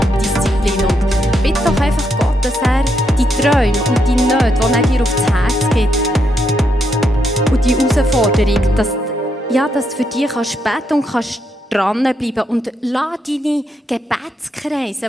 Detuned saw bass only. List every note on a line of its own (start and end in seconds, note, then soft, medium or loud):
0.24 0.33 G1 medium
0.35 0.44 G1 medium
0.57 0.65 D1 medium
0.79 0.87 D1 medium
1.11 1.21 A1 loud
1.23 1.31 A1 medium
1.45 1.53 D1 medium
1.67 1.75 D1 medium
8.56 8.76 G1 loud